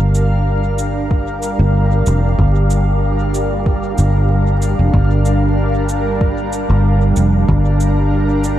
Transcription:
Already playing: G1 G3 D4 G4 A#4 F5
0.15 cabasa
0.79 cabasa
1.11 kick
1.43 cabasa
1.59 G1
2.07 F1, cabasa
2.38 G1, kick
2.70 cabasa
3.34 cabasa
3.66 kick
3.98 G1, cabasa
4.62 cabasa
4.79 F1
4.93 G1 D4, kick
5.25 cabasa
5.89 cabasa
6.21 kick
6.53 cabasa
6.70 G1
7.16 F1, cabasa
7.49 G1, kick
7.80 cabasa
8.44 cabasa

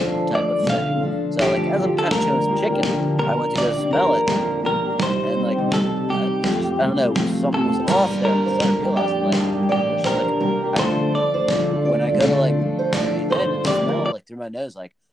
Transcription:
Already playing: D3 F3 D4 F4 A4 C5
0.30 D2 F3 D4 F4 A4
0.35 D5
0.67 D3 F5, kick
0.87 D4 F4 A4
1.01 D2 F3 D4 F4 A4
1.38 D2 D3 F3 D4 F4 A4, kick
1.42 G4
1.74 G1 F3 D4 F4 A4
1.96 D4 F4 A4
2.11 D2 D3 F3 A#3 D4 G4 A#4, kick
2.46 F3 A#3 D4 G4
2.67 D2 A#3 D4 G4
2.82 D3 F3 A#3 D4 G4, kick
3.18 A#2 F3 A#3 D4 G4 A#4
3.55 D3 D5, kick
3.76 A#3 D4 G4
3.91 D#2 F3 A#3 D4 G4 A#4
4.26 F2 D3 F3 A#3 D4 G4, kick
4.62 A#1 F3 A#3 D4 G4
4.66 A#4
4.83 A#3 D4 G4
4.98 C2 C3 G3 C4 D#4 G4, kick
5.03 C5
5.33 G3 C4 D#4 G4
5.54 C2 C4 D#4 G4
5.69 C3 G3 C4 D#4 G4, kick
5.74 A4
6.07 C2 G3 C4 D#4 G4
6.43 F2 F3 A3 C4 F4 G4, kick
6.64 C4 F4 G4
6.79 C2 A3 C4 F4 G4
7.15 C2 F3 A3 C4 F4 G4, kick
7.50 F1 A3 C4 F4 G4 A4
7.73 C4 F4 G4
7.87 G1 G2 D3 G3 A#3 D4 G4 D5, kick, crash
7.91 A#4
8.10 A#4
8.24 G3 A#3 D4 G4 A#4
8.46 G1 C5
8.60 G2 D3 G3 A#3 D4 G4, kick
8.81 G3 A#3 D4 G4
8.96 F2 G4 D5
9.18 G3 A#3 D4 G4
9.31 G2 A#3 D4 G4 G#4, kick
9.40 A5
9.55 G3 A#3 D4 G4
9.68 A1 G3 A#3 D4 G4 D5
10.04 A#1 G2 D3 G3 A#3 D4 G4 A#4 C5, kick
10.39 C2 G3 A#3 D4 G4 A#4
10.62 G3 A#3 D4 G4
10.75 D2 D3 F3 A3 D4 F4 A4 D5, kick
10.79 C5
11.12 F3 D4 F4 A4 D5
11.34 D2 C5
11.48 D3 F3 D4 F4 A4, kick
11.71 D4 F4 A4
11.85 D2 D5
12.07 D4 F4 A4
12.19 D3 A3 D4 F4 A4 D5, kick
12.43 D4 F4 A4
12.57 D2 F3 D4 F4 A4
12.79 C5
12.92 D2 D3 F3 D4 F4 A4 D5, kick
13.30 G1 F3 D4 F4 A4 C5
13.52 D4 F4 A4
13.64 D2 D3 F3 A#3 D4 F4 G4 D5, kick
13.88 A#4
14.02 F3 A#3 D4 G4
14.06 D5

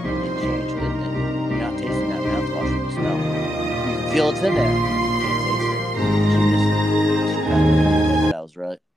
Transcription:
0.02 C3 G3 D#4 G4 C5 C6
0.07 C2
0.40 C2 C3 G3 D#4 G4
0.74 C3 G3 D#4 G4 A#4 A#5
0.79 C2 G2 D#4
1.14 C2 C3 G3 C4 D#4 G4
1.49 C2 G2 C3 G3 D#4 G4 C5 C6
1.86 C2 C3 G3 D#4 G4
2.24 C2 G2 C3 G3 D#4 G4
2.60 C2 C3 G3 C4 D#4 G4
2.96 D#2 D#3 F4 G4 D#5 D#6
3.18 F3
3.33 G3 D#4 F4 G4
3.54 F3
3.70 A#2 D#3 F4 G4
3.91 F3
4.09 G3 A#3 F4 G4
4.30 F3
4.46 A#1 A#2 D#3 F4 G4 C6 C7
4.69 F3
4.83 D#4 F4 G4
4.87 G3
5.06 F3
5.20 A#2 F4 G4
5.25 D#3
5.42 F3
5.59 G3 A#3 F4 G4
5.79 F3
5.96 G#1 G#2 C3 C4 D#4 G#4 C5 A#5 A#6
6.15 D#3
6.33 D#3 G#3 D#4 C5
6.53 C4
6.69 D#3 G#3 D#4 C5
6.90 D#3
7.07 C3 C4 D#4 C5
7.26 D#3
7.44 D#2 G#2 D#3 G#3 D#4 C5 G#5 G#6
7.64 C4
7.83 D#3 G#3 D#4 C5
8.01 D#3
8.19 C3 D#3 D#4 C5

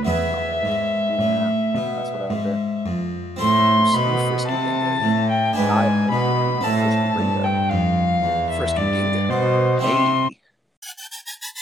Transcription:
0.05 E2 B3 E4 G#4 E5
0.09 E2
0.63 G#2
1.19 A2
1.75 B2
2.30 G#2
2.85 F2
3.36 A2 C4 E4 A4
3.41 A2 C6
3.94 B2 B5
4.48 C3 A5
5.03 A2
5.30 G5
5.53 D4 E4 B4 G#5
5.58 G#2
6.11 B2 B5
6.61 A2 C4 E4 A4 A5
6.65 A2
7.17 G2
7.44 G5
7.69 F2 F5
8.23 E2
8.50 E5
8.77 G2 D5
9.30 B2 C5
9.79 C4 E4 G4 C6
9.84 C3

